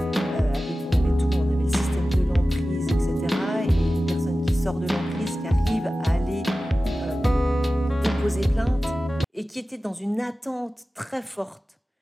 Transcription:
0.00 0.50 E3 medium
0.00 0.36 B3 medium
0.00 0.51 B3 medium
0.00 9.24 C#4 medium
0.00 0.52 D#4 medium
0.00 0.53 G#4 medium
0.00 0.91 D#5 medium
0.00 0.90 G#5 medium
0.00 shaker soft
0.13 0.90 C#5 medium
0.13 snare loud
0.13 clap medium
0.13 closed hi-hat medium
0.13 shaker medium
0.39 kick medium
0.54 open hi-hat soft
0.54 shaker soft
0.79 shaker soft
0.92 2.33 C#2 loud
0.92 1.99 E3 medium
0.92 2.00 B3 medium
0.92 3.66 C#5 medium
0.92 3.66 B5 loud
0.92 kick loud
0.92 closed hi-hat medium
0.92 shaker medium
0.96 2.01 C#4 medium
0.96 1.04 G4 medium
1.04 2.05 G#4 loud
1.32 closed hi-hat medium
1.32 shaker soft
1.71 snare loud
1.71 closed hi-hat medium
1.71 shaker medium
1.76 clap medium
2.11 kick medium
2.11 closed hi-hat medium
2.11 shaker soft
2.35 3.25 D#2 medium
2.35 kick medium
2.50 closed hi-hat medium
2.50 shaker medium
2.87 3.66 B3 medium
2.87 3.68 C#4 medium
2.87 3.66 E4 medium
2.87 closed hi-hat medium
2.87 shaker soft
2.91 3.69 G#4 loud
2.91 kick medium
3.16 shaker soft
3.29 snare loud
3.29 clap medium
3.29 closed hi-hat medium
3.29 shaker medium
3.65 4.96 E3 medium
3.65 4.96 B3 medium
3.65 4.97 D#4 medium
3.65 7.21 B4 medium
3.65 7.20 G#5 medium
3.65 kick loud
3.69 5.28 E2 medium
3.69 3.78 G4 medium
3.69 open hi-hat soft
3.69 shaker soft
3.77 5.02 G#4 medium
3.95 shaker soft
4.08 closed hi-hat medium
4.08 shaker medium
4.48 kick medium
4.48 closed hi-hat medium
4.48 shaker medium
4.86 snare loud
4.86 closed hi-hat medium
4.86 shaker medium
4.91 clap medium
5.15 snare soft
5.26 5.50 A#5 medium
5.26 closed hi-hat medium
5.26 shaker soft
5.51 5.64 E2 medium
5.51 5.66 G#5 medium
5.51 kick medium
5.66 6.01 E3 loud
5.66 6.03 F#5 medium
5.66 closed hi-hat medium
5.66 shaker medium
6.05 6.41 E2 medium
6.05 6.43 E5 medium
6.05 kick medium
6.05 closed hi-hat medium
6.05 shaker soft
6.31 shaker soft
6.45 7.10 E5 medium
6.45 snare loud
6.45 clap medium
6.45 closed hi-hat medium
6.45 shaker medium
6.71 6.83 E2 medium
6.71 6.85 E4 medium
6.71 6.85 C#5 medium
6.71 kick medium
6.84 7.20 C2 medium
6.84 7.09 F#4 medium
6.84 7.09 D#5 medium
6.84 open hi-hat soft
6.84 shaker soft
7.10 7.34 G#4 soft
7.10 7.48 E5 medium
7.10 shaker medium
7.23 8.64 C#2 loud
7.23 8.31 E3 medium
7.23 8.31 B3 medium
7.23 7.85 B3 loud
7.23 8.32 C#4 medium
7.23 9.24 C#5 medium
7.23 9.24 B5 medium
7.23 kick loud
7.23 closed hi-hat medium
7.23 shaker medium
7.29 7.35 F#4 medium
7.35 8.37 G#4 medium
7.64 closed hi-hat medium
7.64 shaker medium
7.90 8.25 C#4 medium
8.02 snare loud
8.02 closed hi-hat medium
8.02 shaker medium
8.07 clap medium
8.43 kick medium
8.43 closed hi-hat medium
8.43 shaker medium
8.67 9.24 D#2 medium
8.67 kick medium
8.82 9.06 E4 medium
8.82 closed hi-hat medium
8.82 shaker medium
9.08 9.21 C#4 medium
9.20 9.24 E4 medium
9.20 closed hi-hat medium

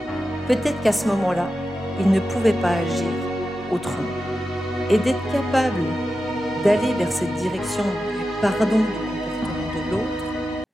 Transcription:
0.00 0.08 F#2 medium
0.00 0.11 B3 soft
0.00 0.10 D#4 soft
0.00 0.10 B4 soft
0.00 0.99 D#5 medium
0.07 3.80 F#1 medium
0.07 0.99 F#2 medium
0.07 3.80 A#3 medium
0.07 3.66 A#3 medium
0.07 3.66 C#4 medium
0.07 1.00 D#4 medium
0.07 3.80 F#5 medium
1.02 1.92 A#3 soft
1.02 1.73 C#4 medium
1.02 1.92 C#4 soft
1.02 3.84 C#5 medium
1.02 1.92 C#5 medium
1.73 1.96 E4 medium
1.95 2.87 C#2 medium
1.95 3.82 F#4 medium
2.89 3.80 A#3 soft
2.89 3.80 C#4 soft
2.89 3.80 C#5 soft
3.83 7.54 F#1 medium
3.83 4.76 F#2 medium
3.83 7.54 B3 medium
3.83 7.57 B3 medium
3.83 7.54 D#4 medium
3.83 5.22 F#4 loud
3.83 7.54 D#5 medium
3.83 7.54 F#5 medium
4.79 5.68 B3 soft
4.79 5.68 D#4 soft
4.79 5.68 B4 medium
5.25 5.71 G#4 medium
5.71 6.62 B2 medium
5.71 7.58 A#4 medium
6.64 7.54 B3 soft
6.64 7.54 D#4 soft
6.64 7.54 D#5 soft
7.57 10.64 G#1 medium
7.57 8.47 G#2 medium
7.57 10.64 B3 medium
7.57 10.64 D#4 medium
7.57 8.93 G#4 loud
7.57 10.64 D#5 medium
7.57 10.64 B5 medium
8.50 9.38 B3 soft
8.50 9.38 D#4 soft
8.50 9.39 B4 medium
8.97 10.64 D#4 medium
9.42 10.31 D#2 soft
10.34 10.64 B3 soft
10.34 10.64 D#4 soft
10.34 10.64 B4 medium

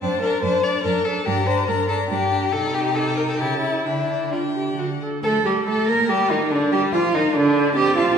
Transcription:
0.00 0.36 F#2 medium
0.00 0.21 D4 soft
0.00 0.21 C5 medium
0.00 0.21 A5 medium
0.21 0.42 D4 soft
0.21 0.43 A#4 medium
0.21 0.42 A5 soft
0.42 0.78 F#2 medium
0.42 0.63 D4 soft
0.42 0.65 C5 medium
0.42 0.63 A5 medium
0.63 0.83 D4 soft
0.63 0.84 D5 medium
0.63 0.83 A5 soft
0.84 1.19 F#2 medium
0.84 1.05 D4 soft
0.84 1.06 A#4 medium
0.84 1.04 A5 soft
1.04 1.25 D4 medium
1.04 1.27 A4 medium
1.04 1.25 A5 soft
1.25 1.62 G2 medium
1.25 1.45 D4 medium
1.25 1.48 G4 medium
1.25 1.46 A#5 medium
1.46 1.67 D4 soft
1.46 1.70 C5 medium
1.46 1.67 A#5 soft
1.68 2.03 G2 medium
1.68 1.88 D4 soft
1.68 1.88 A#4 medium
1.68 1.88 A#5 medium
1.89 2.09 D4 soft
1.89 1.97 A4 medium
1.89 2.09 A#5 medium
2.09 2.46 G2 medium
2.09 2.30 D4 medium
2.09 2.54 G4 medium
2.09 2.30 A#5 soft
2.30 2.52 D4 soft
2.30 2.52 A#5 soft
2.52 3.42 C3 medium
2.52 3.42 D#4 medium
2.52 2.75 A4 medium
2.52 3.41 G5 medium
2.74 2.97 G4 medium
2.95 3.16 A4 medium
3.17 3.21 A#4 medium
3.28 3.39 A4 medium
3.40 3.86 C#3 soft
3.40 3.87 E4 soft
3.40 3.61 G4 medium
3.40 3.85 A5 soft
3.61 3.84 E4 medium
3.85 4.77 D3 soft
3.85 4.31 D4 soft
3.85 4.33 E4 medium
3.85 4.31 G5 soft
4.31 5.01 D4 soft
4.31 4.40 F4 soft
4.31 4.80 G5 soft
4.55 4.78 G4 soft
4.78 5.02 D3 soft
4.78 4.86 F#4 soft
4.78 5.03 F#5 soft
5.02 5.23 A4 soft
5.23 5.44 A3 medium
5.23 5.44 A4 medium
5.23 5.31 A4 medium
5.23 5.47 A4 medium
5.45 5.69 G3 medium
5.45 5.53 G4 soft
5.45 5.66 G4 medium
5.45 5.54 G4 soft
5.67 5.89 A3 medium
5.67 5.88 A4 medium
5.67 5.91 A4 medium
5.67 5.90 A4 medium
5.88 6.11 A#3 medium
5.88 6.11 A#4 medium
5.88 6.09 A#4 medium
6.09 6.32 G3 medium
6.09 6.32 G4 medium
6.09 6.33 G4 medium
6.09 6.30 G4 medium
6.31 6.53 D#3 medium
6.31 6.39 D#4 medium
6.31 6.53 D#4 medium
6.31 6.52 D#4 medium
6.51 6.74 D3 medium
6.51 6.74 D4 medium
6.51 6.72 D4 medium
6.72 6.94 G3 medium
6.72 6.80 G4 medium
6.72 6.92 G4 medium
6.72 6.80 G4 medium
6.92 7.14 F3 medium
6.92 7.01 F4 medium
6.92 7.13 F4 medium
6.92 7.16 F4 medium
7.14 7.22 D#3 medium
7.14 7.22 D#4 medium
7.14 7.36 D#4 medium
7.14 7.37 D#4 medium
7.34 7.76 D3 medium
7.34 7.75 D4 medium
7.34 7.76 D4 medium
7.76 8.18 C4 medium
7.76 7.97 G4 medium
7.76 7.88 D#5 medium
7.76 8.18 A5 medium
7.87 7.98 G5 soft
7.96 8.18 F4 medium
7.96 8.09 A5 medium
8.08 8.18 C6 medium

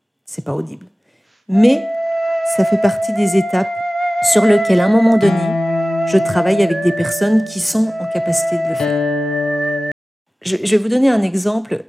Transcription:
1.54 1.66 F5 soft
1.64 3.17 E5 medium
3.16 4.38 F5 medium
4.38 5.28 E5 medium
5.22 8.60 E3 soft
5.27 5.40 F5 medium
5.40 6.71 E5 medium
6.69 7.50 D5 medium
7.83 8.86 E5 medium
8.80 9.92 D3 soft
8.85 9.92 D5 medium

